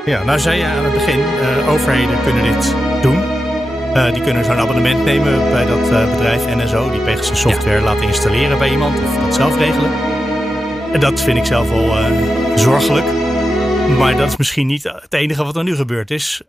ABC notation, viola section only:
X:1
M:4/4
L:1/8
Q:1/4=67
K:G#m
V:1 name="Viola section"
[B,A]8 | [B,G]8 | [B,A]8 | [B,G]8 |]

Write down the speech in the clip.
Ja, nou zei je aan het begin, overheden kunnen dit doen. Uh, die kunnen zo'n abonnement nemen bij dat uh, bedrijf NSO, die Pegasus software ja. laten installeren bij iemand of dat zelf regelen. Dat vind ik zelf al uh, zorgelijk. Maar dat is misschien niet het enige wat er nu gebeurd is.